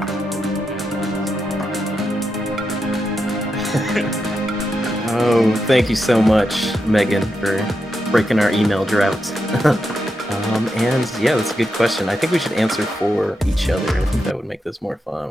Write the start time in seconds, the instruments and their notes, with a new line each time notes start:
0.08 supersaw synth G3 D4 D#4 C5 D5, snare, closed hi-hat
0.20 closed hi-hat
0.32 open hi-hat
0.44 supersaw synth G3 D4 D#4 C5 D5, snare, closed hi-hat
0.56 closed hi-hat
0.67 supersaw synth G3 D4 D#4 C5 D5, closed hi-hat
0.79 snare, open hi-hat
0.91 supersaw synth G3 D4 D#4 C5 F5, closed hi-hat
1.03 snare, closed hi-hat
1.15 closed hi-hat
1.27 supersaw synth G3 D4 D#4 C5 D#5, open hi-hat
1.39 closed hi-hat
1.51 closed hi-hat
1.63 supersaw synth G3 D4 D#4 C5 F5, closed hi-hat
1.75 snare, open hi-hat
1.86 closed hi-hat
1.98 supersaw synth G#3 C4 D#4 C5 D#5, snare, closed hi-hat
2.10 closed hi-hat
2.22 open hi-hat
2.34 supersaw synth G#3 C4 D#4 C5 D#5, closed hi-hat
2.46 closed hi-hat
2.58 supersaw synth G#3 C4 D#4 C5 D#5, closed hi-hat, high woodblock
2.70 snare, open hi-hat
2.82 supersaw synth G#3 C4 D#4 C5 G#5, closed hi-hat
2.94 snare, closed hi-hat
3.06 closed hi-hat
3.17 supersaw synth G#3 C4 D#4 C5 F5, open hi-hat
3.29 snare, closed hi-hat
3.41 closed hi-hat
3.53 supersaw synth G#3 C4 D#4 C5 G#5, closed hi-hat
3.65 snare, open hi-hat
3.77 closed hi-hat
3.89 supersaw synth G#3 C4 D#4 C5 D#5, snare, closed hi-hat
4.01 closed hi-hat
4.13 open hi-hat
4.25 supersaw synth G#3 C4 D#4 C5 D#5, snare, closed hi-hat
4.37 closed hi-hat
4.48 supersaw synth G#3 C4 D#4 C5 D#5, closed hi-hat, high woodblock
4.60 snare, open hi-hat
4.72 supersaw synth G#3 C4 D#4 C5 G#5, closed hi-hat
4.84 snare, closed hi-hat
4.96 closed hi-hat
5.08 open hi-hat
5.20 supersaw synth G#3 C4 D#4 C5 D#5, closed hi-hat
5.32 closed hi-hat
5.44 closed hi-hat
5.56 snare, open hi-hat
5.67 supersaw synth G#3 C4 D#4 C5 D#5, closed hi-hat
5.79 supersaw synth G3 A#3 D#4 A#4 D#5, kick, snare, closed hi-hat
5.91 closed hi-hat
6.03 snare, open hi-hat
6.15 supersaw synth G3 A#3 D#4 A#4 D#5, closed hi-hat
6.27 kick, snare, closed hi-hat
6.39 supersaw synth G3 A#3 D#4 A#4 D#5, closed hi-hat, high woodblock
6.51 snare, open hi-hat
6.63 supersaw synth G3 A#3 D#4 A#4 G5, closed hi-hat
6.74 supersaw synth G3 A#3 D#4 A#4 D#5, kick, snare, closed hi-hat
6.87 closed hi-hat
6.98 snare, open hi-hat
7.10 supersaw synth G3 A#3 D#4 A#4 D#5, closed hi-hat
7.22 kick, snare, closed hi-hat
7.34 supersaw synth G3 A#3 D#4 A#4 D#5, closed hi-hat
7.46 snare, open hi-hat
7.58 supersaw synth G3 A#3 D#4 A#4 G5, closed hi-hat
7.70 supersaw synth G3 A#3 D#4 A#4 D#5, kick, snare, closed hi-hat
7.82 closed hi-hat
7.94 snare, open hi-hat
8.05 supersaw synth G3 A#3 D#4 A#4 D#5, closed hi-hat
8.17 kick, snare, closed hi-hat
8.29 supersaw synth G3 A#3 D#4 A#4 D#5, closed hi-hat
8.41 snare, open hi-hat
8.53 supersaw synth G3 A#3 D#4 A#4 G5, closed hi-hat
8.65 supersaw synth G3 A#3 D#4 A#4 D#5, kick, snare, closed hi-hat
8.77 closed hi-hat
8.89 snare, open hi-hat
9.01 supersaw synth G3 A#3 D#4 A#4 D#5, closed hi-hat
9.13 kick, snare, closed hi-hat
9.25 supersaw synth G3 A#3 D#4 A#4 D#5, closed hi-hat
9.36 snare, open hi-hat
9.48 supersaw synth G3 A#3 D#4 A#4 G5, closed hi-hat
9.60 supersaw synth G3 A#3 D#4 A#4 D#5, kick, snare, closed hi-hat
9.72 snare, closed hi-hat
9.84 snare, open hi-hat
9.96 supersaw synth G3 A#3 D#4 A#4 D#5, snare, closed hi-hat
10.08 supersaw synth G3 A#3 D#4 A#4 D#5, kick, snare, closed hi-hat
10.20 snare, closed hi-hat, high woodblock
10.32 snare, open hi-hat
10.44 supersaw synth G3 A#3 D#4 A#4 D#5, snare, closed hi-hat
10.55 supersaw synth G3 A#3 D#4 A#4 D#5, kick, snare, closed hi-hat
10.67 snare, closed hi-hat
10.79 snare, open hi-hat
10.91 supersaw synth G3 A#3 D#4 A#4 D#5, snare, closed hi-hat
11.03 supersaw synth G3 A#3 D#4 A#4 D#5, kick, snare, closed hi-hat
11.15 snare, closed hi-hat
11.27 snare, open hi-hat
11.39 supersaw synth G3 A#3 D#4 A#4 D#5, snare, closed hi-hat
11.51 supersaw synth G3 A#3 D#4 A#4 D#5, kick, snare, closed hi-hat
11.63 snare, closed hi-hat
11.74 supersaw synth G3 A#3 D#4 A#4 D#5, snare, open hi-hat
11.86 snare, closed hi-hat
11.98 supersaw synth G3 A#3 D#4 A#4 D#5, kick, snare, closed hi-hat
12.10 snare, closed hi-hat
12.22 supersaw synth G3 A#3 D#4 A#4 D#5, snare, open hi-hat
12.34 snare, closed hi-hat
12.46 supersaw synth G3 A#3 D#4 A#4 D#5, kick, snare, closed hi-hat
12.58 snare, closed hi-hat
12.70 supersaw synth G3 A#3 D#4 A#4 D#5, snare, open hi-hat, high woodblock
12.82 snare, open hi-hat
12.94 high tom
13.05 high tom
13.17 mid tom
13.29 mid tom
13.41 analog synth bass C2, supersaw synth G3 D4 D#4 C5 D5, kick, closed hi-hat, crash
13.53 closed hi-hat
13.65 analog synth bass C2, open hi-hat
13.77 supersaw synth G3 D4 D#4 C5 D5, closed hi-hat
13.89 analog synth bass C2, kick, clap, closed hi-hat
14.01 supersaw synth G3 D4 D#4 C5 D5, closed hi-hat
14.13 analog synth bass C2, open hi-hat
14.25 supersaw synth G3 D4 D#4 C5 F5, closed hi-hat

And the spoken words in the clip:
hope the book I Am Legend is kinder to the dog. Like God. Oh, thank you so much, Megan, for breaking our email drought. Um, and yeah, that's a good question. I think we should answer for each other. I think that would make this more fun.